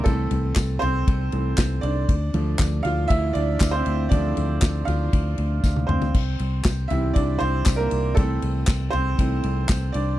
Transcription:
0.04 C2 E3 A3 C4 A4, kick, ride
0.31 C2, floor tom, ride
0.56 C2, kick, snare, clap, ride, tambourine
0.79 C2 C4 C5, floor tom, ride
1.08 C2, kick, ride
1.32 C2 E3 A3 C4, ride
1.57 C2, kick, snare, clap, ride, tambourine
1.81 C2 D4 D5, ride
2.09 D2, kick, ride
2.34 D2 F3 A3 D4, ride
2.59 D2, kick, snare, clap, ride, tambourine
2.83 D2 F4 F5, floor tom, ride
3.08 D2 E4 E5, kick, ride
3.33 D2 D4 D5, ride
3.60 D2, kick, snare, clap, ride, tambourine
3.71 C4 C5
3.86 D2, ride
4.09 D2 F3 A3 D4 D5, kick, ride
4.37 D2, floor tom, ride
4.62 D2, kick, snare, clap, ride, tambourine
4.85 D2 F4 F5, floor tom, ride
5.13 D2, kick, ride
5.38 D2, ride
5.64 D2, kick, snare, tambourine
5.76 high tom
5.87 D2 C4 C5, mid tom
6.02 floor tom
6.14 C2, kick, crash
6.39 C2, ride
6.65 C2, kick, snare, clap, ride, tambourine
6.88 C2 E3 G3 C4 E4 E5, floor tom, ride
7.14 C2 D4 D5, kick, ride
7.39 C2 C4 C5, ride
7.66 C2, kick, snare, clap, ride, tambourine
7.76 A#3 A#4
7.91 C2, ride
8.15 C2 E3 A3 C4 A4, kick, ride
8.42 C2, ride
8.67 C2, kick, snare, clap, ride, tambourine
8.90 C2 C4 C5, floor tom, ride
9.19 C2 E3 A3 C4, kick, ride
9.44 C2, ride
9.69 C2, kick, snare, clap, ride, tambourine
9.92 C2 D4 D5, ride

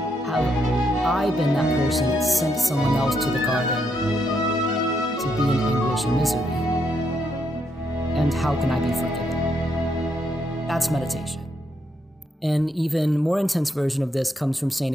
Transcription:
Already playing: B3 E4 G#4 B4 G#5
0.05 G#3
0.15 B3
0.25 G#3
0.33 B1 B2 D#3 B3 D#4 F#4 F#5
0.45 F#3
0.53 B3 G#4 G#5
0.64 F#3 A4 A5
0.72 D#3 G#4 G#5
0.85 F#3
0.94 B3 F#4 F#5
1.06 F#3
1.15 D#3 D#4 D#5
1.25 F#3
1.35 B3 E4 E5
1.46 F#3
1.55 D#2 D#3 D#4 D#5 F#5
1.66 F#3
1.76 B3
1.86 F#3
1.95 D#3 G#5
2.05 F#3
2.15 B3
2.25 F#3
2.35 D#3 F#5
2.46 F#3
2.55 B3
2.65 F#3
2.76 A1 A2 D#3 B3 D#4 B4 B5
2.85 F#3
2.96 A3
3.05 B3 D#5 D#6
3.15 A3 D#5 F#5 F#6
3.26 F#3
3.35 D#3 A5 A6
3.46 F#3 G#5 G#6
3.54 A3 F#5 F#6
3.66 B3
3.75 A3 D#5 D#6
3.86 F#3
3.95 G#1 G#2 E3 E4 E5 E6
4.07 G#3
4.16 B3
4.26 G#3 D#5 D#6
4.36 E3 E5 E6
4.48 G#3
4.58 B3
4.67 G#3 F#5 F#6
4.77 E3 E5 E6
4.89 G#3
4.99 B3
5.09 G#3
5.18 A1 A2 A3 F#4 C#5 F#5 C#6
5.38 D#5 D#6
5.48 E5 E6
5.59 E4 D#5 D#6
5.79 C#5 C#6
5.90 A4 A5
6.00 B1 B2 A3 D#4 G#4 D#5 G#5
6.22 F#4 F#5
6.43 E1 E2 G#3 E4 F#4 E5 F#5
6.86 B3 E4 E5
7.09 C#4
7.20 D#4
7.31 C#4
7.54 B3
7.76 E1 E2 E3 G#3 B3 E4 G#4 E5

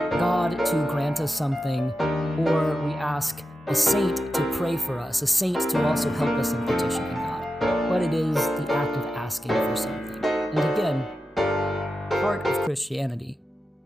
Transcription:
0.11 A#1 A#2 D4 F4 A4 A#4
0.58 C#4 F4 A4 A#4
0.63 D4
1.52 F5
1.78 D5
1.99 D#2 D#3 D4 D#4 G4 A#4
2.46 D4 D#4 G4 A#4
3.67 D4 D#4 G4 C5
3.86 C2 C3 C4 E4 G4 A#4
4.34 C4 E4 G4 A#4
5.55 C4 E4 G4 A#4
5.74 F1 F2 A#3 D4 F4 A#4
6.20 A#3 D4 F4 A4
6.27 A#4
6.67 F1 F2 C4 D#4 F4 A4
6.95 G5
7.16 A5
7.42 F5
7.61 A#1 A#2 D4 F4 A4 A#4 C#5
7.67 D5
8.35 D4 F4 A4 A#4 C5
8.69 D4 F4 A4 A#4 D5
9.49 A1 A2 D#4 F#4 A4 C5 C#5
9.55 D5
10.23 D#4 F#4 A4 C5 D#5
10.56 D#4 F#4 A4 C5 D5
11.37 G1 G2 F4 G4 A4 A#4 D5
12.11 F4 G4 A4 A#4 C5
12.45 F4 G4 A4 A#4 C5

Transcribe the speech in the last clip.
God to grant us something, or we ask a saint to pray for us, a saint to also help us in petitioning God. But it is the act of asking for something. And again, part of Christianity.